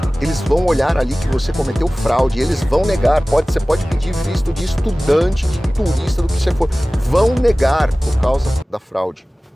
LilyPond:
<<
  \new Staff \with { instrumentName = "Acid bass" } { \clef bass \time 4/4 \key e \minor \tempo 4 = 139 e16 e,16 e16 g,16 e16 e,16 a,16 e,,16 e,16 g,16 fis,16 dis,16 e16 e,16 e16 g,16 | e16 e,16 a,16 e,,16 e,16 g,16 fis,16 dis,16 e16 e,16 e16 g,16 e16 e,16 a,16 e,,16 | e,16 g,16 fis,16 dis,16 e16 e,16 e16 g,16 e16 e,16 g,16 e,16 fis,16 e,16 e16 g16 | c,16 ees,16 d,16 ais,,16 c16 c,16 c16 ees,16 c16 c,16 f,16 c,16 c,16 ees,16 d,16 ais,,16 |
c16 c,16 c16 ees,16 c16 c,16 f,16 c,16 c,16 ees,16 d,16 ais,,16 c16 c,16 c16 ees,16 | }
  \new Staff \with { instrumentName = "Sub bass" } { \clef bass \time 4/4 \key e \minor r16 e,,16 e,,16 r8 e,,16 e,,16 r8 e,,16 e,,16 e,,16 r16 e,,16 e,,16 r16 | r16 e,,16 e,,16 r8 e,,16 e,,16 r8 e,,16 e,,16 e,,16 r16 e,,16 e,,16 r16 | r16 e,,16 e,,16 r8 e,,16 e,,16 r8 e,,16 e,,16 e,,16 r16 e,,16 e,,16 r16 | r16 c,16 c,16 r8 c,16 c,16 r8 c,16 c,16 c,16 r16 c,16 c,16 r16 |
r16 c,16 c,16 r8 c,16 c,16 r8 c,16 c,16 c,16 r16 c,16 c,16 r16 | }
  \new DrumStaff \with { instrumentName = "Drums" } \drummode { \time 4/4 <hh bd>16 hh16 <hho toml>16 hh16 <hh bd>16 <hh toml>16 hho16 hh16 <hh bd toml>16 hh16 hho16 <hh toml>16 <hh bd>16 hh16 <hho toml>16 hh16 | <hh bd>16 <hh toml>16 hho16 hh16 <hh bd toml>16 hh16 hho16 <hh toml>16 <hh bd>16 hh16 <hho toml>16 hh16 <hh bd>16 <hh toml>16 hho16 hh16 | <hh bd toml>16 hh16 hho16 <hh toml>16 <hh bd>16 hh16 <hho toml>16 hh16 <hh bd>16 <hh toml>16 hho16 hh16 <hh bd toml>16 hh16 hho16 <hh toml>16 | <hh bd toml>16 hh16 hho16 <hh toml>16 <hh bd>16 hh16 <hho toml>16 hh16 <hh bd>16 <hh toml>16 hho16 hh16 <hh bd toml>16 hh16 hho16 <hh toml>16 |
<hh bd>16 hh16 <hho toml>16 hh16 <hh bd>16 <hh toml>16 hho16 hh16 <hh bd toml>16 hh16 hho16 <hh toml>16 <hh bd>16 hh16 <hho toml>16 hh16 | }
>>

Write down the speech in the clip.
eles vão olhar ali que você cometeu fraude, eles vão negar. Pode, você pode pedir visto de estudante, de turista, do que você for, vão negar por causa da fraude